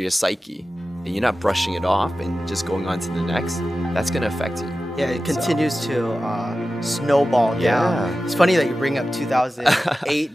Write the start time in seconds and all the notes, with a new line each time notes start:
0.55 F2 F3 C4 F4 G#4
1.46 A#5
3.85 G5
5.34 A#2 F3 D4 F4 A#4 F5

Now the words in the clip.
your psyche, and you're not brushing it off and just going on to the next, that's gonna affect you. Yeah, right? it So- continues to uh, snowball Yeah. down. It's funny that you bring up 2008,